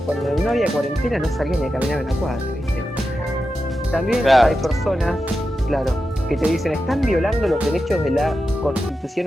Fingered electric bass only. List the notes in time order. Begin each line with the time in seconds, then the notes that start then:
Already playing: F2
0.95 D2
1.25 C2
1.67 D2
1.82 C#2
2.11 C2
2.97 C2
3.26 B1
3.55 C2
3.85 G1
4.13 G1
4.42 F#1
4.71 F1
5.29 G1
5.59 A1
5.88 F1
6.31 C2
6.46 F2
6.74 E2
7.03 D#2
7.61 D2
7.89 D#2
8.18 A#1
8.62 D#2
8.76 F#2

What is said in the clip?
cuando no había cuarentena no salían ni a caminar en la cuadra, ¿viste? También Claro. hay personas, claro, que te dicen, están violando los derechos de la Constitución